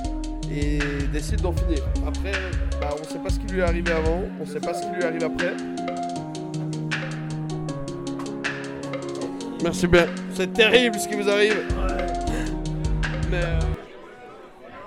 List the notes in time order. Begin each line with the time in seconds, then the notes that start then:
0.04 D#1 D#4, closed hi-hat
0.24 closed hi-hat
0.43 D#3, closed hi-hat
0.62 D#1, kick, closed hi-hat
0.81 clap, closed hi-hat
0.91 A#1
1.00 D#1, kick, closed hi-hat
1.19 closed hi-hat
1.29 D#2, kick
1.38 closed hi-hat
1.57 C#2 C#5, kick, closed hi-hat
1.76 closed hi-hat
1.86 C#2, kick
1.95 C#4, closed hi-hat
2.15 closed hi-hat
2.33 clap, closed hi-hat
2.53 C#2, kick, closed hi-hat
2.72 C#5, closed hi-hat
2.82 cross-stick
2.91 closed hi-hat
2.97 closed hi-hat
3.04 closed hi-hat
3.10 C#4, closed hi-hat
3.29 F#1, kick, closed hi-hat
3.48 F#3, closed hi-hat
3.67 F#1, kick, closed hi-hat
3.86 clap, closed hi-hat
3.97 C#2, cross-stick
4.06 F#1, kick, closed hi-hat
4.63 F3 F5, closed hi-hat
4.82 G#3, closed hi-hat
5.01 C4, closed hi-hat
5.20 C4, closed hi-hat
5.39 F3, clap, closed hi-hat
5.58 closed hi-hat
5.77 F3 F5, closed hi-hat
5.88 cross-stick
5.97 F5, closed hi-hat
6.03 closed hi-hat
6.09 closed hi-hat
6.16 D#3 D#4, closed hi-hat
6.35 F#3, closed hi-hat
6.54 D#3, closed hi-hat
6.72 A#3, closed hi-hat
6.92 D#3, clap, closed hi-hat
7.02 cross-stick
7.11 closed hi-hat
7.30 D#3, closed hi-hat
7.50 F#4, closed hi-hat
7.68 C#3 C#5, closed hi-hat
7.87 F3, closed hi-hat
8.07 C#4, closed hi-hat
8.25 G#3, closed hi-hat
8.45 C#3, clap, closed hi-hat
8.64 closed hi-hat
8.83 C#3 C#5, closed hi-hat
8.93 cross-stick
9.02 F4, closed hi-hat
9.09 closed hi-hat
9.15 closed hi-hat
9.21 F#3 C#4, closed hi-hat
9.40 A#3, closed hi-hat
9.60 F#3, closed hi-hat
9.79 C#4, closed hi-hat
9.98 F#3, clap, closed hi-hat
10.08 cross-stick
10.17 closed hi-hat
10.36 F#3, closed hi-hat
10.55 F#5, closed hi-hat
10.74 F3 F5, closed hi-hat
10.94 G#3, closed hi-hat
11.13 C4, closed hi-hat
11.32 C4, closed hi-hat
11.50 F3, clap, closed hi-hat
11.70 F1, kick, closed hi-hat
11.89 F3 F5, closed hi-hat
11.99 cross-stick
12.08 F5, closed hi-hat
12.15 closed hi-hat
12.21 closed hi-hat
12.27 D#1 D#3 D#4, closed hi-hat
12.46 F#3, closed hi-hat
12.65 D#3, closed hi-hat
12.84 D#1 A#3, kick, closed hi-hat
13.04 D#3, clap, closed hi-hat
13.14 A#1, cross-stick
13.23 D#1, kick, closed hi-hat
13.41 D#3, closed hi-hat
13.52 D#2, kick
13.61 F#4, closed hi-hat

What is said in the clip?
et décide d'en finir. Après, bah, on sait pas ce qui lui est arrivé avant, on sait pas ce qui lui arrive après. Merci bien. C'est terrible ce qui vous arrive. Mais euh,